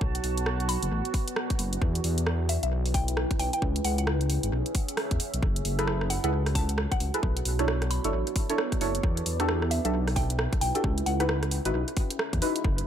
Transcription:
Already playing: F#4 A5
0.01 B1 B3, kick
0.15 closed hi-hat
0.24 B1, open hi-hat
0.38 closed hi-hat
0.46 cross-stick
0.60 closed hi-hat
0.69 B5, open hi-hat
0.82 F#1 D5, closed hi-hat
0.91 A1
1.05 closed hi-hat
1.14 kick, open hi-hat
1.28 closed hi-hat
1.36 cross-stick
1.50 kick, closed hi-hat
1.59 F#1, open hi-hat
1.73 closed hi-hat
1.81 E2 E4, kick
1.95 closed hi-hat
2.04 E2, open hi-hat
2.12 B4
2.18 closed hi-hat
2.27 cross-stick
2.49 E5, open hi-hat
2.63 B1 E5, closed hi-hat
2.86 open hi-hat
2.94 G5, kick, open hi-hat
3.08 closed hi-hat
3.17 cross-stick
3.31 kick, closed hi-hat
3.39 B1 G5, open hi-hat
3.53 G5, closed hi-hat
3.62 C#2 C#4, kick
3.76 closed hi-hat
3.85 C#2 F#5, open hi-hat
3.94 G#4
3.98 F#5, closed hi-hat
4.07 cross-stick
4.21 E5, closed hi-hat
4.30 open hi-hat
4.43 G#1, closed hi-hat
4.52 B1
4.66 closed hi-hat
4.75 kick, open hi-hat
4.88 closed hi-hat
4.97 cross-stick, open hi-hat
5.11 E2, kick, closed hi-hat
5.20 open hi-hat
5.34 B1, closed hi-hat
5.43 F#1 F#4, kick
5.56 closed hi-hat
5.65 F#1, open hi-hat
5.79 E4 G#4 A4 B4, cross-stick, closed hi-hat
5.85 C#5, cross-stick
6.01 cross-stick
6.10 F#5, open hi-hat
6.24 C#2 E4 G#4 A4 B4 F#5, closed hi-hat
6.46 cross-stick, open hi-hat
6.55 A5, kick, open hi-hat
6.69 closed hi-hat
6.78 cross-stick
6.91 F#5, kick, closed hi-hat
7.00 C#2, open hi-hat
7.14 E4 G#4 A4 B4, closed hi-hat
7.23 B1 B3, kick
7.37 closed hi-hat
7.45 B1, open hi-hat
7.59 D4 E4 A4 C#5, cross-stick, closed hi-hat
7.68 cross-stick
7.82 D5, cross-stick, closed hi-hat
7.91 B5, open hi-hat
8.04 F#1 D4 E4 A4 C#5, closed hi-hat
8.13 A1
8.27 closed hi-hat
8.36 kick, open hi-hat
8.50 D4 E4 A4 C#5, closed hi-hat
8.58 cross-stick
8.72 kick, cross-stick, closed hi-hat
8.81 F#1 D4 E4 A4 C#5, open hi-hat
8.95 closed hi-hat
9.03 E2 E4, kick
9.17 B4, closed hi-hat
9.26 E2, open hi-hat
9.40 D4 F#4 G4 A4, cross-stick, closed hi-hat
9.49 cross-stick
9.62 cross-stick
9.71 E5, open hi-hat
9.85 B1 D4 F#4 G4 A4 E5, closed hi-hat
10.08 cross-stick, open hi-hat
10.16 G5, kick, open hi-hat
10.30 closed hi-hat
10.39 cross-stick
10.53 kick, closed hi-hat
10.61 B1 G5, open hi-hat
10.75 D4 F#4 G4 A4 G5, closed hi-hat
10.84 C#2 C#4, kick
10.98 closed hi-hat
11.06 C#2 F#5, open hi-hat
11.20 D#4 E4 F#4 B4 F#5, cross-stick, closed hi-hat
11.24 E5
11.29 cross-stick
11.39 G#4, cross-stick, closed hi-hat
11.51 open hi-hat
11.65 G#1 D#4 E4 F#4 B4, closed hi-hat
11.74 B1
11.88 closed hi-hat
11.97 kick, open hi-hat
12.10 closed hi-hat
12.19 cross-stick
12.33 E2, kick, cross-stick, closed hi-hat
12.42 D#4 E4 F#4 B4, open hi-hat
12.56 closed hi-hat
12.64 F#1 F#4, kick
12.78 closed hi-hat

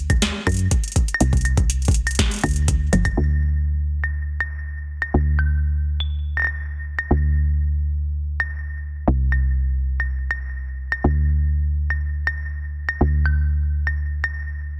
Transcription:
Already playing: D2
0.10 kick, closed hi-hat, claves
0.22 snare, closed hi-hat
0.47 F#2, kick, closed hi-hat, claves
0.49 closed hi-hat
0.52 closed hi-hat
0.54 closed hi-hat
0.57 closed hi-hat
0.59 closed hi-hat
0.71 kick, closed hi-hat
0.84 closed hi-hat
0.88 closed hi-hat
0.92 closed hi-hat
0.96 kick, closed hi-hat
1.08 closed hi-hat
1.14 claves
1.20 C2, closed hi-hat
1.33 kick, closed hi-hat
1.37 closed hi-hat
1.41 closed hi-hat
1.45 closed hi-hat, claves
1.57 kick, closed hi-hat
1.70 closed hi-hat
1.82 closed hi-hat
1.85 closed hi-hat
1.88 kick, closed hi-hat
1.91 closed hi-hat
1.94 closed hi-hat
2.07 closed hi-hat, claves
2.11 closed hi-hat
2.15 kick, closed hi-hat
2.19 snare, closed hi-hat
2.31 closed hi-hat
2.34 closed hi-hat
2.36 closed hi-hat
2.39 closed hi-hat
2.41 closed hi-hat
2.44 D2, kick, closed hi-hat, claves
2.46 closed hi-hat
2.49 closed hi-hat
2.51 closed hi-hat
2.54 closed hi-hat
2.56 closed hi-hat
2.68 kick, closed hi-hat
2.93 G1, closed hi-hat, high tom, claves
3.05 kick, closed hi-hat, claves
3.17 D2
4.04 claves
4.40 claves
5.02 claves
5.14 D2
5.39 claves
6.00 claves
6.37 claves
6.40 claves
6.42 claves
6.44 claves
6.47 claves
6.99 claves
7.11 D2
8.40 claves
9.08 C2
9.32 claves
10.00 claves
10.31 claves
10.92 claves
11.04 D2
11.90 claves
12.27 claves
12.89 claves
13.01 D2
13.26 claves
13.87 claves
14.24 claves

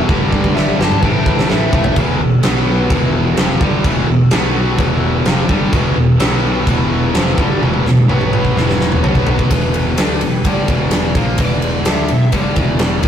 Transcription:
0.08 G1 G2 D3 G3 B3 D4 A4, kick
0.30 D5, kick
0.44 kick
0.54 G1 G2 D3 G3 E5, snare
0.78 G1 G2 D3 G3 A5, snare
0.92 mid tom
1.01 A1 A2 E3 A3 E4 B4 G5, kick
1.06 C4 E4
1.26 A1, kick
1.39 snare
1.48 A1 A2 E3 A3 E5, snare
1.73 E1 A2 E3 A3, kick
1.84 floor tom
1.96 E1 E2 B2 E3, kick, crash
2.20 E1 E2 B2
2.43 B1 B2 F#3 B3, snare, crash
2.90 E1 E2 B2 E3, kick, crash
3.37 F1 F2 C3 F3, snare, crash
3.50 snare
3.61 G1 G2 D3 G3, kick
3.84 E1 E2 B2 E3, kick, crash
4.08 E1 E2 B2
4.31 B1 B2 F#3 B3, snare, crash
4.78 E1 E2 B2 E3, kick, crash
5.25 F1 F2 C3 F3, snare, crash
5.48 G1 G2 D3 G3, kick
5.71 E1 E2 B2 E3 B3 F#4, kick, crash
5.96 E1 E2 B2
6.20 B1 B2 F#3 B3 B4, snare, crash
6.67 E1 E2 B2 E3 E4 F#5, kick, crash
7.14 F1 F2 C3 F3, snare, crash
7.27 snare
7.38 G1 G2 D3 G3, kick
7.62 E1 E2 B2 E3, high tom
7.74 high tom
7.84 E1 E2 B2, snare
7.97 high tom
8.08 B1 B2 F#3 B3 F#4 B4, mid tom
8.21 mid tom
8.33 mid tom
8.45 kick
8.55 E1 E2 B2 E3 E4 F#5, snare
8.69 snare
8.81 snare
8.92 mid tom
9.03 B1 B2 F#3 B3 F#4, floor tom
9.15 kick
9.27 floor tom
9.39 kick
9.50 E1 E2 B2 E3 B4, kick, ride
9.74 ride
9.98 D2 D3 A3 D4, snare, ride
10.21 E1 E2 B2 B4, ride
10.45 G1 G2 D3 G3 D5, kick, ride
10.68 E1 E2 B2 E3, kick, ride
10.91 snare, ride
11.15 A#1 A#2 F3 A#3, kick, ride
11.38 E1 E2 B2 E3, kick, ride
11.45 D5
11.62 ride
11.85 D2 D3 A3 D4, snare, ride
11.90 E5
12.08 E1 E2 B2, ride
12.32 G1 G2 D3 G3 D5, kick, ride
12.55 E1 E2 B2 E3, kick, ride
12.79 snare, ride
13.02 A#1 A#2 F3 A#3, kick, ride

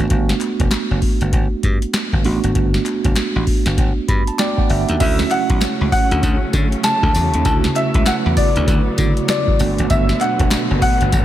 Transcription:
Already playing: A3 B3 D4 F#4
0.10 G1, kick, closed hi-hat
0.29 snare
0.41 clap, closed hi-hat
0.60 E1, kick, closed hi-hat
0.71 snare, clap, closed hi-hat
0.91 F#1
1.02 kick, open hi-hat
1.21 G1, closed hi-hat
1.33 G1, kick, closed hi-hat
1.63 G2, kick, closed hi-hat
1.82 closed hi-hat
1.94 snare, clap, closed hi-hat
2.13 G1, kick
2.23 A1 A3 B3 D4 F#4, open hi-hat
2.44 G#1, closed hi-hat
2.55 G1, kick, closed hi-hat
2.74 snare
2.86 clap, closed hi-hat
3.04 F#1, kick, closed hi-hat
3.16 snare, clap, closed hi-hat
3.36 A1
3.47 kick, open hi-hat
3.66 G1, snare, closed hi-hat
3.78 G1, kick, closed hi-hat
4.08 G2 B5, kick, closed hi-hat
4.27 A5, closed hi-hat
4.39 A3 B3 D4 F#4 D5 G5, snare, clap, closed hi-hat
4.58 F#5, kick
4.70 G1 E5, open hi-hat
4.89 D#2, closed hi-hat
4.99 D2 C#3 F#3 A3 C#4 E4 F#4 E5, kick, closed hi-hat, crash, tambourine
5.19 snare
5.31 F#5, clap, closed hi-hat
5.50 B1, kick, closed hi-hat
5.61 snare, clap, closed hi-hat, tambourine
5.81 C#2
5.92 F#5, kick, open hi-hat, tambourine
6.11 D2, closed hi-hat
6.23 D2, kick, closed hi-hat, tambourine
6.53 D3, kick, closed hi-hat, tambourine
6.72 closed hi-hat
6.84 A5, snare, clap, closed hi-hat, tambourine
7.03 D2, kick
7.14 E2, open hi-hat, tambourine
7.34 D#2, closed hi-hat
7.45 D2 C#3 A3 B3 E4 F#4 A5, kick, closed hi-hat, tambourine
7.64 snare
7.76 E5, clap, closed hi-hat
7.94 C#2, kick, closed hi-hat
8.06 F#5, snare, clap, closed hi-hat, tambourine
8.26 E2
8.37 D5, kick, open hi-hat, tambourine
8.56 D2, closed hi-hat
8.67 D2, kick, closed hi-hat, tambourine
8.98 C#3 D3 A3 E4 F#4, kick, closed hi-hat, tambourine
9.17 closed hi-hat
9.29 D5, snare, clap, closed hi-hat, tambourine
9.47 kick
9.59 G1 B2 D3 A3 B3 D4 F#4, open hi-hat, tambourine
9.78 G#1, closed hi-hat
9.90 G1 E5, kick, closed hi-hat, tambourine
10.09 snare
10.21 F#5, clap, closed hi-hat
10.39 E1, kick, closed hi-hat
10.51 snare, clap, closed hi-hat, tambourine
10.71 F#1
10.82 F#5, kick, open hi-hat, tambourine
11.01 G1, closed hi-hat
11.12 G1, kick, closed hi-hat, tambourine

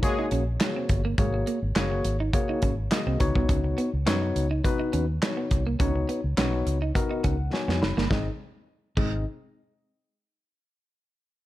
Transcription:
0.02 G#3 A#3 F#4 G#4 C#5, muted clean electric guitar stroke, kick, closed hi-hat
0.19 D#4
0.31 A#1 C#4, closed hi-hat
0.60 A#3 F#4 G#4 C#5, snare, clap, closed hi-hat
0.76 C4
0.89 G1, muted clean electric guitar stroke, kick, closed hi-hat
1.05 A#3
1.18 G#1 G#3 A#3 F#4 G#4 C#5, kick, closed hi-hat
1.34 muted clean electric guitar stroke
1.47 A#3, closed hi-hat
1.62 G#1
1.76 F#1 A#3 C#4 F#4 G#4 C#5, snare, clap, closed hi-hat
1.92 muted clean electric guitar stroke
2.05 G#1, closed hi-hat
2.20 D#4
2.33 A#3 F#4 G#4 C#5, muted clean electric guitar stroke, kick, closed hi-hat
2.49 D#4
2.62 G#1 C#4, kick, closed hi-hat
2.91 A#3 F#4 G#4 D#5, snare, clap, closed hi-hat
3.07 C2 C4
3.20 C#2 B3 D#4 F#4 C#5, muted clean electric guitar stroke, kick, closed hi-hat
3.35 C2 B3, kick
3.49 C#2 C#4, kick, closed hi-hat
3.64 muted clean electric guitar stroke
3.78 B3, closed hi-hat
3.94 C#2
4.06 F#2 B3 C#4 D#4 F#4 C#5, snare, clap, closed hi-hat
4.22 muted clean electric guitar stroke
4.36 C#2, closed hi-hat
4.51 D#4
4.64 B3 D#4 F#4 B4, muted clean electric guitar stroke, kick, closed hi-hat
4.79 D#4
4.93 D#2 C#4, closed hi-hat
5.22 B3 D#4 F#4 C#5, snare, clap, closed hi-hat
5.37 B3
5.51 C2, muted clean electric guitar stroke, kick, closed hi-hat
5.67 A#3
5.79 C#2 B3 C#4 D#4 F#4 C#5, kick, closed hi-hat
5.96 muted clean electric guitar stroke
6.09 B3, closed hi-hat
6.24 C#2
6.37 B1 B3 C#4 D#4 F#4 C#5, snare, clap, closed hi-hat
6.53 muted clean electric guitar stroke
6.66 C#2, closed hi-hat
6.82 D#4
6.95 B3 D#4 F#4 A#4, muted clean electric guitar stroke, kick, closed hi-hat
7.11 D#4
7.24 C#2 C#4 F#5, kick, closed hi-hat
7.52 B3 D#4 F#4 C#5 G#5, snare
7.68 F2 B3, snare
7.82 F#1 B5, muted clean electric guitar stroke, snare
7.97 G1 A#3, snare
8.10 G#1 G#3 C4 D#4 G#4 D#5, kick, snare
8.97 G#1 G#3 C4 D#4 G#4 D#5, kick, crash

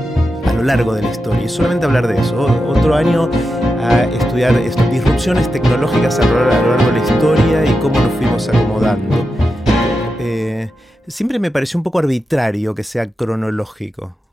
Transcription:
Already playing: D#3 F#3 A#3 C4 D#4 F4 A#4 C5 F5
0.16 A#1 A#2 D#4, taiko low
0.43 A#1 A#2 C#3 F3 C4 C#4 F4 C5 F5, taiko
0.73 A#1 A#2 C#4 F4 C5
1.02 A#1 A#2 C#4 F4 C5
1.31 A#1 A#2 C#4 F4 C5, taiko rim
1.60 A#1 A#2 C#4 F4 C5, taiko
1.89 A#1 A#2 C#4 F4 C5, taiko rim
2.17 A#1 A#2 C#4 F4 C5, taiko low-mid
2.46 A#1 A#2 C#4 F4 A#4 C5, taiko low-mid
2.75 A#1 A#2 C#4 F4 C5, taiko
3.04 A#1 A#2 C#4 F4 C5
3.32 A#1 A#2 C#4 F4 C5
3.61 A#1 A#2 C#4 F4 C5
3.90 A#1 A#2 C#4 F4 C5, taiko
4.19 A#1 A#2 C#4 F4 C5, taiko rim
4.48 A#1 A#2 C#4 F4 C5, taiko low-mid
4.77 A#1 A#2 C#4 F4 C5, taiko low-mid
5.06 A#1 A#2 D#3 F3 G#3 C4 D#4 F4 G#4 C5 F5, taiko
5.35 A#1 A#2 D#4 F4 G#4, taiko rim
5.64 A#1 A#2 D#4 F4 G#4
5.93 A#1 A#2 G#3 D#4 F4 G#4
6.21 A#1 A#2 D#4 F4 G#4, taiko
6.50 A#1 A#2 D#4 F4 G#4, taiko rim
6.79 A#1 A#2 D#4 F4 G#4, taiko low-mid
7.07 A#1 A#2 A#3 D#4 F4 G#4 A#4, taiko low-mid
7.36 A#1 A#2 D#4 F4 G#4, taiko
7.66 A#1 A#2 D#4 F4 G#4
7.94 A#1 A#2 D#4 F4 G#4
8.23 A#1 A#2 D#4 F4 G#4, taiko rim
8.52 A#1 A#2 D#4 F4 G#4, taiko
8.81 A#1 A#2 D#4 F4 G#4, taiko high
9.10 A#1 A#2 D#4 F4 G#4, taiko mid
9.39 A#1 A#2 D#4 F4 G#4, taiko low
9.67 A#1 A#2 C#3 F3 C#4 F4 A#4 C5, taiko

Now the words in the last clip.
a lo largo de la historia y solamente hablar de eso. Otro año a estudiar esto, disrupciones tecnológicas a lo, largo de la historia y cómo nos fuimos acomodando. Eh, siempre me pareció un poco arbitrario que sea cronológico.